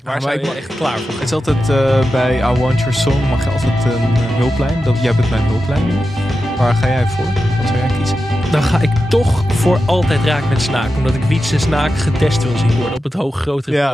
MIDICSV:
0, 0, Header, 1, 7, 480
1, 0, Start_track
1, 0, Key_signature, 0, "minor"
1, 0, Tempo, 533333
1, 1345, Time_signature, 4, 2, 24, 8
1, 11677, End_track
2, 0, Start_track
2, 0, Title_t, "String section"
2, 0, Program_c, 0, 48
2, 1334, Note_on_c, 0, 64, 68
2, 1336, Note_on_c, 0, 76, 81
2, 5145, Note_off_c, 0, 64, 0
2, 5146, Note_off_c, 0, 76, 0
2, 5187, Note_on_c, 0, 79, 88
2, 5192, Note_on_c, 0, 67, 71
2, 8991, Note_off_c, 0, 79, 0
2, 8994, Note_off_c, 0, 67, 0
2, 11677, End_track
3, 0, Start_track
3, 0, Title_t, "Clean electric guitar"
3, 0, Program_c, 1, 27
3, 1340, Note_on_c, 1, 60, 79
3, 1348, Note_on_c, 1, 64, 84
3, 1351, Note_on_c, 1, 67, 81
3, 1563, Note_off_c, 1, 60, 0
3, 1567, Note_off_c, 1, 64, 0
3, 1569, Note_off_c, 1, 67, 0
3, 1699, Note_on_c, 1, 67, 55
3, 1701, Note_on_c, 1, 64, 45
3, 1706, Note_on_c, 1, 60, 46
3, 1812, Note_off_c, 1, 60, 0
3, 1813, Note_off_c, 1, 64, 0
3, 1817, Note_off_c, 1, 67, 0
3, 1941, Note_on_c, 1, 67, 74
3, 1950, Note_on_c, 1, 64, 59
3, 1956, Note_on_c, 1, 60, 58
3, 2045, Note_off_c, 1, 60, 0
3, 2051, Note_off_c, 1, 64, 0
3, 2052, Note_off_c, 1, 67, 0
3, 2900, Note_on_c, 1, 67, 66
3, 2906, Note_on_c, 1, 64, 57
3, 2912, Note_on_c, 1, 60, 57
3, 3010, Note_off_c, 1, 60, 0
3, 3016, Note_off_c, 1, 64, 0
3, 3016, Note_off_c, 1, 67, 0
3, 3268, Note_on_c, 1, 60, 82
3, 3275, Note_on_c, 1, 64, 77
3, 3279, Note_on_c, 1, 67, 91
3, 3488, Note_off_c, 1, 60, 0
3, 3491, Note_off_c, 1, 64, 0
3, 3493, Note_off_c, 1, 67, 0
3, 3627, Note_on_c, 1, 67, 52
3, 3631, Note_on_c, 1, 64, 55
3, 3639, Note_on_c, 1, 60, 51
3, 3740, Note_off_c, 1, 60, 0
3, 3745, Note_off_c, 1, 64, 0
3, 3747, Note_off_c, 1, 67, 0
3, 3861, Note_on_c, 1, 67, 72
3, 3870, Note_on_c, 1, 64, 72
3, 3871, Note_on_c, 1, 60, 63
3, 3982, Note_off_c, 1, 60, 0
3, 3984, Note_off_c, 1, 64, 0
3, 3988, Note_off_c, 1, 67, 0
3, 4836, Note_on_c, 1, 67, 69
3, 4840, Note_on_c, 1, 64, 65
3, 4847, Note_on_c, 1, 60, 57
3, 4938, Note_off_c, 1, 60, 0
3, 4942, Note_off_c, 1, 64, 0
3, 4946, Note_off_c, 1, 67, 0
3, 5190, Note_on_c, 1, 59, 93
3, 5198, Note_on_c, 1, 62, 97
3, 5200, Note_on_c, 1, 67, 95
3, 5409, Note_off_c, 1, 59, 0
3, 5413, Note_off_c, 1, 62, 0
3, 5414, Note_off_c, 1, 67, 0
3, 5550, Note_on_c, 1, 67, 61
3, 5553, Note_on_c, 1, 62, 58
3, 5556, Note_on_c, 1, 59, 52
3, 5660, Note_off_c, 1, 59, 0
3, 5665, Note_off_c, 1, 62, 0
3, 5668, Note_off_c, 1, 67, 0
3, 5785, Note_on_c, 1, 67, 73
3, 5787, Note_on_c, 1, 62, 68
3, 5796, Note_on_c, 1, 59, 55
3, 5901, Note_off_c, 1, 59, 0
3, 5902, Note_off_c, 1, 62, 0
3, 5910, Note_off_c, 1, 67, 0
3, 6869, Note_on_c, 1, 59, 76
3, 6878, Note_on_c, 1, 62, 77
3, 6883, Note_on_c, 1, 67, 77
3, 6973, Note_off_c, 1, 67, 0
3, 6982, Note_off_c, 1, 62, 0
3, 6984, Note_on_c, 1, 67, 60
3, 6986, Note_off_c, 1, 59, 0
3, 6993, Note_on_c, 1, 62, 54
3, 6996, Note_on_c, 1, 59, 49
3, 7091, Note_off_c, 1, 59, 0
3, 7099, Note_off_c, 1, 62, 0
3, 7102, Note_on_c, 1, 59, 70
3, 7103, Note_off_c, 1, 67, 0
3, 7110, Note_on_c, 1, 62, 75
3, 7113, Note_on_c, 1, 67, 77
3, 7325, Note_off_c, 1, 59, 0
3, 7329, Note_off_c, 1, 62, 0
3, 7331, Note_off_c, 1, 67, 0
3, 7468, Note_on_c, 1, 67, 60
3, 7476, Note_on_c, 1, 62, 50
3, 7480, Note_on_c, 1, 59, 48
3, 7576, Note_off_c, 1, 59, 0
3, 7584, Note_off_c, 1, 62, 0
3, 7589, Note_off_c, 1, 67, 0
3, 7703, Note_on_c, 1, 67, 84
3, 7709, Note_on_c, 1, 62, 79
3, 7718, Note_on_c, 1, 59, 58
3, 7819, Note_off_c, 1, 59, 0
3, 7820, Note_off_c, 1, 62, 0
3, 7824, Note_off_c, 1, 67, 0
3, 8667, Note_on_c, 1, 67, 71
3, 8669, Note_on_c, 1, 62, 70
3, 8679, Note_on_c, 1, 59, 58
3, 8775, Note_off_c, 1, 59, 0
3, 8784, Note_off_c, 1, 62, 0
3, 8785, Note_off_c, 1, 67, 0
3, 9024, Note_on_c, 1, 60, 74
3, 9028, Note_on_c, 1, 64, 75
3, 9035, Note_on_c, 1, 67, 90
3, 9246, Note_off_c, 1, 60, 0
3, 9248, Note_off_c, 1, 64, 0
3, 9252, Note_off_c, 1, 67, 0
3, 9378, Note_on_c, 1, 67, 61
3, 9381, Note_on_c, 1, 64, 58
3, 9391, Note_on_c, 1, 60, 49
3, 9485, Note_off_c, 1, 60, 0
3, 9489, Note_off_c, 1, 64, 0
3, 9494, Note_off_c, 1, 67, 0
3, 9616, Note_on_c, 1, 67, 80
3, 9623, Note_on_c, 1, 64, 70
3, 9629, Note_on_c, 1, 60, 67
3, 9739, Note_off_c, 1, 60, 0
3, 9742, Note_off_c, 1, 64, 0
3, 9748, Note_off_c, 1, 67, 0
3, 10572, Note_on_c, 1, 67, 72
3, 10579, Note_on_c, 1, 64, 63
3, 10584, Note_on_c, 1, 60, 54
3, 10684, Note_off_c, 1, 60, 0
3, 10687, Note_off_c, 1, 64, 0
3, 10693, Note_off_c, 1, 67, 0
3, 10926, Note_on_c, 1, 60, 78
3, 10932, Note_on_c, 1, 64, 84
3, 10940, Note_on_c, 1, 67, 97
3, 11157, Note_off_c, 1, 60, 0
3, 11160, Note_off_c, 1, 64, 0
3, 11164, Note_off_c, 1, 67, 0
3, 11292, Note_on_c, 1, 67, 59
3, 11297, Note_on_c, 1, 64, 64
3, 11301, Note_on_c, 1, 60, 55
3, 11405, Note_off_c, 1, 60, 0
3, 11407, Note_off_c, 1, 64, 0
3, 11412, Note_off_c, 1, 67, 0
3, 11530, Note_on_c, 1, 67, 92
3, 11537, Note_on_c, 1, 64, 68
3, 11540, Note_on_c, 1, 60, 66
3, 11643, Note_off_c, 1, 60, 0
3, 11647, Note_off_c, 1, 67, 0
3, 11649, Note_off_c, 1, 64, 0
3, 11677, End_track
4, 0, Start_track
4, 0, Title_t, "String section"
4, 0, Program_c, 2, 48
4, 9021, Note_on_c, 2, 57, 62
4, 9022, Note_on_c, 2, 48, 68
4, 9022, Note_on_c, 2, 55, 60
4, 10924, Note_off_c, 2, 57, 0
4, 10948, Note_on_c, 2, 59, 71
4, 11677, Note_off_c, 2, 48, 0
4, 11677, Note_off_c, 2, 55, 0
4, 11677, Note_off_c, 2, 59, 0
4, 11677, End_track
5, 0, Start_track
5, 0, Title_t, "Fingered electric bass"
5, 0, Program_c, 3, 33
5, 1339, Note_on_c, 3, 33, 82
5, 1542, Note_off_c, 3, 33, 0
5, 1705, Note_on_c, 3, 33, 82
5, 1805, Note_off_c, 3, 33, 0
5, 2063, Note_on_c, 3, 36, 81
5, 2265, Note_off_c, 3, 36, 0
5, 2418, Note_on_c, 3, 33, 80
5, 2521, Note_off_c, 3, 33, 0
5, 2665, Note_on_c, 3, 33, 78
5, 2766, Note_off_c, 3, 33, 0
5, 2789, Note_on_c, 3, 36, 92
5, 3024, Note_on_c, 3, 31, 79
5, 3037, Note_off_c, 3, 36, 0
5, 3225, Note_off_c, 3, 31, 0
5, 3263, Note_on_c, 3, 33, 95
5, 3465, Note_off_c, 3, 33, 0
5, 3628, Note_on_c, 3, 33, 88
5, 3728, Note_off_c, 3, 33, 0
5, 3988, Note_on_c, 3, 36, 76
5, 4188, Note_off_c, 3, 36, 0
5, 4350, Note_on_c, 3, 33, 87
5, 4449, Note_off_c, 3, 33, 0
5, 4592, Note_on_c, 3, 33, 83
5, 4690, Note_off_c, 3, 33, 0
5, 4708, Note_on_c, 3, 36, 83
5, 4908, Note_off_c, 3, 36, 0
5, 4949, Note_on_c, 3, 30, 82
5, 5149, Note_off_c, 3, 30, 0
5, 5183, Note_on_c, 3, 31, 101
5, 5385, Note_off_c, 3, 31, 0
5, 5548, Note_on_c, 3, 31, 94
5, 5648, Note_off_c, 3, 31, 0
5, 5913, Note_on_c, 3, 33, 76
5, 6111, Note_off_c, 3, 33, 0
5, 6275, Note_on_c, 3, 31, 87
5, 6372, Note_off_c, 3, 31, 0
5, 6510, Note_on_c, 3, 31, 80
5, 6609, Note_off_c, 3, 31, 0
5, 6630, Note_on_c, 3, 33, 95
5, 6830, Note_off_c, 3, 33, 0
5, 6872, Note_on_c, 3, 30, 84
5, 7070, Note_off_c, 3, 30, 0
5, 7108, Note_on_c, 3, 31, 91
5, 7309, Note_off_c, 3, 31, 0
5, 7466, Note_on_c, 3, 31, 81
5, 7567, Note_off_c, 3, 31, 0
5, 7832, Note_on_c, 3, 33, 87
5, 8031, Note_off_c, 3, 33, 0
5, 8187, Note_on_c, 3, 31, 79
5, 8287, Note_off_c, 3, 31, 0
5, 8427, Note_on_c, 3, 31, 88
5, 8528, Note_off_c, 3, 31, 0
5, 8551, Note_on_c, 3, 33, 104
5, 8750, Note_off_c, 3, 33, 0
5, 8787, Note_on_c, 3, 31, 96
5, 8988, Note_off_c, 3, 31, 0
5, 9023, Note_on_c, 3, 33, 108
5, 9226, Note_off_c, 3, 33, 0
5, 9392, Note_on_c, 3, 33, 87
5, 9490, Note_off_c, 3, 33, 0
5, 9746, Note_on_c, 3, 36, 85
5, 9947, Note_off_c, 3, 36, 0
5, 10101, Note_on_c, 3, 33, 81
5, 10204, Note_off_c, 3, 33, 0
5, 10347, Note_on_c, 3, 33, 83
5, 10447, Note_off_c, 3, 33, 0
5, 10463, Note_on_c, 3, 36, 98
5, 10701, Note_on_c, 3, 31, 94
5, 10715, Note_off_c, 3, 36, 0
5, 10904, Note_off_c, 3, 31, 0
5, 10944, Note_on_c, 3, 33, 97
5, 11145, Note_off_c, 3, 33, 0
5, 11309, Note_on_c, 3, 33, 100
5, 11408, Note_off_c, 3, 33, 0
5, 11677, End_track
6, 0, Start_track
6, 0, Title_t, "Muted clean electric guitar strokes"
6, 1579, Note_on_c, 9, 29, 37
6, 1669, Note_off_c, 9, 29, 0
6, 1823, Note_on_c, 9, 29, 51
6, 1913, Note_off_c, 9, 29, 0
6, 2056, Note_on_c, 9, 29, 39
6, 2146, Note_off_c, 9, 29, 0
6, 2183, Note_on_c, 9, 29, 44
6, 2273, Note_off_c, 9, 29, 0
6, 2301, Note_on_c, 9, 29, 35
6, 2391, Note_off_c, 9, 29, 0
6, 2425, Note_on_c, 9, 29, 53
6, 2515, Note_off_c, 9, 29, 0
6, 2667, Note_on_c, 9, 29, 45
6, 2757, Note_off_c, 9, 29, 0
6, 2786, Note_on_c, 9, 29, 45
6, 2876, Note_off_c, 9, 29, 0
6, 3021, Note_on_c, 9, 29, 35
6, 3111, Note_off_c, 9, 29, 0
6, 3147, Note_on_c, 9, 29, 40
6, 3237, Note_off_c, 9, 29, 0
6, 3511, Note_on_c, 9, 29, 40
6, 3601, Note_off_c, 9, 29, 0
6, 3751, Note_on_c, 9, 29, 36
6, 3841, Note_off_c, 9, 29, 0
6, 3992, Note_on_c, 9, 29, 44
6, 4082, Note_off_c, 9, 29, 0
6, 4110, Note_on_c, 9, 29, 37
6, 4200, Note_off_c, 9, 29, 0
6, 4223, Note_on_c, 9, 29, 32
6, 4313, Note_off_c, 9, 29, 0
6, 4342, Note_on_c, 9, 29, 46
6, 4432, Note_off_c, 9, 29, 0
6, 4594, Note_on_c, 9, 29, 46
6, 4684, Note_off_c, 9, 29, 0
6, 4713, Note_on_c, 9, 29, 39
6, 4803, Note_off_c, 9, 29, 0
6, 4948, Note_on_c, 9, 29, 41
6, 5038, Note_off_c, 9, 29, 0
6, 5070, Note_on_c, 9, 29, 48
6, 5160, Note_off_c, 9, 29, 0
6, 5435, Note_on_c, 9, 29, 38
6, 5525, Note_off_c, 9, 29, 0
6, 5671, Note_on_c, 9, 29, 35
6, 5761, Note_off_c, 9, 29, 0
6, 5912, Note_on_c, 9, 29, 38
6, 6002, Note_off_c, 9, 29, 0
6, 6028, Note_on_c, 9, 29, 47
6, 6118, Note_off_c, 9, 29, 0
6, 6150, Note_on_c, 9, 29, 44
6, 6240, Note_off_c, 9, 29, 0
6, 6274, Note_on_c, 9, 29, 39
6, 6364, Note_off_c, 9, 29, 0
6, 6507, Note_on_c, 9, 29, 41
6, 6597, Note_off_c, 9, 29, 0
6, 6629, Note_on_c, 9, 29, 37
6, 6719, Note_off_c, 9, 29, 0
6, 6748, Note_on_c, 9, 29, 38
6, 6838, Note_off_c, 9, 29, 0
6, 7348, Note_on_c, 9, 29, 40
6, 7438, Note_off_c, 9, 29, 0
6, 7600, Note_on_c, 9, 29, 44
6, 7690, Note_off_c, 9, 29, 0
6, 7830, Note_on_c, 9, 29, 42
6, 7920, Note_off_c, 9, 29, 0
6, 7948, Note_on_c, 9, 29, 42
6, 8038, Note_off_c, 9, 29, 0
6, 8065, Note_on_c, 9, 29, 38
6, 8155, Note_off_c, 9, 29, 0
6, 8185, Note_on_c, 9, 29, 54
6, 8275, Note_off_c, 9, 29, 0
6, 8430, Note_on_c, 9, 29, 34
6, 8520, Note_off_c, 9, 29, 0
6, 8540, Note_on_c, 9, 29, 35
6, 8630, Note_off_c, 9, 29, 0
6, 8786, Note_on_c, 9, 29, 30
6, 8876, Note_off_c, 9, 29, 0
6, 8910, Note_on_c, 9, 29, 51
6, 9000, Note_off_c, 9, 29, 0
6, 9261, Note_on_c, 9, 29, 49
6, 9351, Note_off_c, 9, 29, 0
6, 9496, Note_on_c, 9, 29, 49
6, 9586, Note_off_c, 9, 29, 0
6, 9749, Note_on_c, 9, 29, 38
6, 9839, Note_off_c, 9, 29, 0
6, 9865, Note_on_c, 9, 29, 40
6, 9955, Note_off_c, 9, 29, 0
6, 9985, Note_on_c, 9, 29, 51
6, 10075, Note_off_c, 9, 29, 0
6, 10103, Note_on_c, 9, 29, 51
6, 10193, Note_off_c, 9, 29, 0
6, 10337, Note_on_c, 9, 29, 44
6, 10427, Note_off_c, 9, 29, 0
6, 10457, Note_on_c, 9, 29, 47
6, 10547, Note_off_c, 9, 29, 0
6, 10695, Note_on_c, 9, 29, 47
6, 10785, Note_off_c, 9, 29, 0
6, 10810, Note_on_c, 9, 29, 48
6, 10900, Note_off_c, 9, 29, 0
6, 11173, Note_on_c, 9, 29, 37
6, 11263, Note_off_c, 9, 29, 0
6, 11677, End_track
7, 0, Start_track
7, 0, Title_t, "Drums"
7, 390, Note_on_c, 9, 38, 60
7, 480, Note_off_c, 9, 38, 0
7, 628, Note_on_c, 9, 38, 74
7, 718, Note_off_c, 9, 38, 0
7, 749, Note_on_c, 9, 38, 84
7, 839, Note_off_c, 9, 38, 0
7, 863, Note_on_c, 9, 38, 71
7, 953, Note_off_c, 9, 38, 0
7, 985, Note_on_c, 9, 38, 88
7, 1075, Note_off_c, 9, 38, 0
7, 1098, Note_on_c, 9, 45, 96
7, 1188, Note_off_c, 9, 45, 0
7, 1338, Note_on_c, 9, 42, 61
7, 1339, Note_on_c, 9, 36, 85
7, 1428, Note_off_c, 9, 42, 0
7, 1429, Note_off_c, 9, 36, 0
7, 1469, Note_on_c, 9, 42, 42
7, 1559, Note_off_c, 9, 42, 0
7, 1689, Note_on_c, 9, 42, 41
7, 1779, Note_off_c, 9, 42, 0
7, 1822, Note_on_c, 9, 36, 97
7, 1825, Note_on_c, 9, 38, 85
7, 1912, Note_off_c, 9, 36, 0
7, 1915, Note_off_c, 9, 38, 0
7, 1946, Note_on_c, 9, 42, 49
7, 2036, Note_off_c, 9, 42, 0
7, 2184, Note_on_c, 9, 42, 36
7, 2274, Note_off_c, 9, 42, 0
7, 2303, Note_on_c, 9, 36, 91
7, 2308, Note_on_c, 9, 42, 51
7, 2393, Note_off_c, 9, 36, 0
7, 2398, Note_off_c, 9, 42, 0
7, 2437, Note_on_c, 9, 42, 47
7, 2527, Note_off_c, 9, 42, 0
7, 2680, Note_on_c, 9, 42, 41
7, 2770, Note_off_c, 9, 42, 0
7, 2788, Note_on_c, 9, 36, 95
7, 2794, Note_on_c, 9, 38, 109
7, 2878, Note_off_c, 9, 36, 0
7, 2884, Note_off_c, 9, 38, 0
7, 2912, Note_on_c, 9, 42, 45
7, 3002, Note_off_c, 9, 42, 0
7, 3150, Note_on_c, 9, 42, 38
7, 3240, Note_off_c, 9, 42, 0
7, 3263, Note_on_c, 9, 36, 84
7, 3264, Note_on_c, 9, 42, 57
7, 3353, Note_off_c, 9, 36, 0
7, 3354, Note_off_c, 9, 42, 0
7, 3394, Note_on_c, 9, 42, 41
7, 3484, Note_off_c, 9, 42, 0
7, 3513, Note_on_c, 9, 46, 67
7, 3603, Note_off_c, 9, 46, 0
7, 3617, Note_on_c, 9, 42, 40
7, 3707, Note_off_c, 9, 42, 0
7, 3742, Note_on_c, 9, 36, 94
7, 3747, Note_on_c, 9, 38, 83
7, 3832, Note_off_c, 9, 36, 0
7, 3837, Note_off_c, 9, 38, 0
7, 3861, Note_on_c, 9, 42, 45
7, 3951, Note_off_c, 9, 42, 0
7, 3980, Note_on_c, 9, 46, 68
7, 4070, Note_off_c, 9, 46, 0
7, 4101, Note_on_c, 9, 42, 38
7, 4191, Note_off_c, 9, 42, 0
7, 4221, Note_on_c, 9, 42, 48
7, 4222, Note_on_c, 9, 36, 97
7, 4311, Note_off_c, 9, 42, 0
7, 4312, Note_off_c, 9, 36, 0
7, 4351, Note_on_c, 9, 42, 44
7, 4441, Note_off_c, 9, 42, 0
7, 4456, Note_on_c, 9, 46, 65
7, 4546, Note_off_c, 9, 46, 0
7, 4599, Note_on_c, 9, 42, 45
7, 4689, Note_off_c, 9, 42, 0
7, 4707, Note_on_c, 9, 36, 92
7, 4709, Note_on_c, 9, 38, 96
7, 4797, Note_off_c, 9, 36, 0
7, 4799, Note_off_c, 9, 38, 0
7, 4834, Note_on_c, 9, 42, 48
7, 4924, Note_off_c, 9, 42, 0
7, 4935, Note_on_c, 9, 46, 54
7, 5025, Note_off_c, 9, 46, 0
7, 5071, Note_on_c, 9, 42, 38
7, 5161, Note_off_c, 9, 42, 0
7, 5184, Note_on_c, 9, 36, 97
7, 5186, Note_on_c, 9, 42, 63
7, 5274, Note_off_c, 9, 36, 0
7, 5276, Note_off_c, 9, 42, 0
7, 5313, Note_on_c, 9, 42, 46
7, 5403, Note_off_c, 9, 42, 0
7, 5431, Note_on_c, 9, 46, 60
7, 5521, Note_off_c, 9, 46, 0
7, 5541, Note_on_c, 9, 42, 44
7, 5631, Note_off_c, 9, 42, 0
7, 5665, Note_on_c, 9, 36, 94
7, 5671, Note_on_c, 9, 38, 82
7, 5755, Note_off_c, 9, 36, 0
7, 5761, Note_off_c, 9, 38, 0
7, 5791, Note_on_c, 9, 42, 44
7, 5881, Note_off_c, 9, 42, 0
7, 5909, Note_on_c, 9, 46, 59
7, 5999, Note_off_c, 9, 46, 0
7, 6023, Note_on_c, 9, 42, 33
7, 6113, Note_off_c, 9, 42, 0
7, 6145, Note_on_c, 9, 36, 104
7, 6148, Note_on_c, 9, 42, 57
7, 6235, Note_off_c, 9, 36, 0
7, 6238, Note_off_c, 9, 42, 0
7, 6274, Note_on_c, 9, 42, 41
7, 6364, Note_off_c, 9, 42, 0
7, 6378, Note_on_c, 9, 46, 66
7, 6468, Note_off_c, 9, 46, 0
7, 6517, Note_on_c, 9, 42, 45
7, 6607, Note_off_c, 9, 42, 0
7, 6625, Note_on_c, 9, 38, 96
7, 6627, Note_on_c, 9, 36, 99
7, 6715, Note_off_c, 9, 38, 0
7, 6717, Note_off_c, 9, 36, 0
7, 6751, Note_on_c, 9, 42, 51
7, 6841, Note_off_c, 9, 42, 0
7, 6857, Note_on_c, 9, 46, 60
7, 6947, Note_off_c, 9, 46, 0
7, 6994, Note_on_c, 9, 42, 41
7, 7084, Note_off_c, 9, 42, 0
7, 7105, Note_on_c, 9, 42, 67
7, 7107, Note_on_c, 9, 36, 97
7, 7195, Note_off_c, 9, 42, 0
7, 7197, Note_off_c, 9, 36, 0
7, 7234, Note_on_c, 9, 42, 49
7, 7324, Note_off_c, 9, 42, 0
7, 7352, Note_on_c, 9, 46, 61
7, 7442, Note_off_c, 9, 46, 0
7, 7467, Note_on_c, 9, 42, 47
7, 7557, Note_off_c, 9, 42, 0
7, 7588, Note_on_c, 9, 36, 94
7, 7598, Note_on_c, 9, 38, 86
7, 7678, Note_off_c, 9, 36, 0
7, 7688, Note_off_c, 9, 38, 0
7, 7711, Note_on_c, 9, 42, 47
7, 7801, Note_off_c, 9, 42, 0
7, 7827, Note_on_c, 9, 46, 61
7, 7917, Note_off_c, 9, 46, 0
7, 7947, Note_on_c, 9, 42, 35
7, 8037, Note_off_c, 9, 42, 0
7, 8066, Note_on_c, 9, 36, 103
7, 8067, Note_on_c, 9, 42, 53
7, 8156, Note_off_c, 9, 36, 0
7, 8157, Note_off_c, 9, 42, 0
7, 8198, Note_on_c, 9, 42, 46
7, 8288, Note_off_c, 9, 42, 0
7, 8301, Note_on_c, 9, 46, 56
7, 8391, Note_off_c, 9, 46, 0
7, 8440, Note_on_c, 9, 42, 49
7, 8530, Note_off_c, 9, 42, 0
7, 8550, Note_on_c, 9, 36, 95
7, 8555, Note_on_c, 9, 38, 117
7, 8640, Note_off_c, 9, 36, 0
7, 8645, Note_off_c, 9, 38, 0
7, 8672, Note_on_c, 9, 42, 46
7, 8762, Note_off_c, 9, 42, 0
7, 8774, Note_on_c, 9, 46, 56
7, 8864, Note_off_c, 9, 46, 0
7, 8908, Note_on_c, 9, 42, 37
7, 8998, Note_off_c, 9, 42, 0
7, 9020, Note_on_c, 9, 49, 87
7, 9024, Note_on_c, 9, 36, 102
7, 9110, Note_off_c, 9, 49, 0
7, 9114, Note_off_c, 9, 36, 0
7, 9149, Note_on_c, 9, 42, 48
7, 9239, Note_off_c, 9, 42, 0
7, 9269, Note_on_c, 9, 46, 60
7, 9359, Note_off_c, 9, 46, 0
7, 9378, Note_on_c, 9, 42, 44
7, 9468, Note_off_c, 9, 42, 0
7, 9504, Note_on_c, 9, 36, 108
7, 9512, Note_on_c, 9, 38, 91
7, 9594, Note_off_c, 9, 36, 0
7, 9602, Note_off_c, 9, 38, 0
7, 9626, Note_on_c, 9, 42, 48
7, 9716, Note_off_c, 9, 42, 0
7, 9738, Note_on_c, 9, 46, 60
7, 9828, Note_off_c, 9, 46, 0
7, 9860, Note_on_c, 9, 42, 40
7, 9950, Note_off_c, 9, 42, 0
7, 9975, Note_on_c, 9, 42, 60
7, 9979, Note_on_c, 9, 36, 113
7, 10065, Note_off_c, 9, 42, 0
7, 10069, Note_off_c, 9, 36, 0
7, 10103, Note_on_c, 9, 42, 44
7, 10193, Note_off_c, 9, 42, 0
7, 10207, Note_on_c, 9, 46, 65
7, 10297, Note_off_c, 9, 46, 0
7, 10349, Note_on_c, 9, 42, 50
7, 10439, Note_off_c, 9, 42, 0
7, 10464, Note_on_c, 9, 36, 106
7, 10464, Note_on_c, 9, 38, 112
7, 10554, Note_off_c, 9, 36, 0
7, 10554, Note_off_c, 9, 38, 0
7, 10587, Note_on_c, 9, 42, 52
7, 10677, Note_off_c, 9, 42, 0
7, 10692, Note_on_c, 9, 46, 64
7, 10782, Note_off_c, 9, 46, 0
7, 10831, Note_on_c, 9, 42, 42
7, 10921, Note_off_c, 9, 42, 0
7, 10940, Note_on_c, 9, 42, 69
7, 10941, Note_on_c, 9, 36, 101
7, 11030, Note_off_c, 9, 42, 0
7, 11031, Note_off_c, 9, 36, 0
7, 11069, Note_on_c, 9, 42, 48
7, 11159, Note_off_c, 9, 42, 0
7, 11190, Note_on_c, 9, 46, 65
7, 11280, Note_off_c, 9, 46, 0
7, 11299, Note_on_c, 9, 42, 49
7, 11389, Note_off_c, 9, 42, 0
7, 11423, Note_on_c, 9, 36, 98
7, 11428, Note_on_c, 9, 38, 99
7, 11513, Note_off_c, 9, 36, 0
7, 11518, Note_off_c, 9, 38, 0
7, 11544, Note_on_c, 9, 42, 47
7, 11634, Note_off_c, 9, 42, 0
7, 11677, End_track
0, 0, End_of_file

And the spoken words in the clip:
Waar zou ik je echt klaar voor gaan Het is altijd eh, bij I Want Your Song mag je altijd een eh, hulplijn. Dat, jij bent mijn hulplijn nu. Waar ga jij voor? Wat zou jij kiezen? Dan ga ik toch voor altijd raak met Snaak. Omdat ik Wietse Snaak getest wil zien worden op het hoog grotere Ja.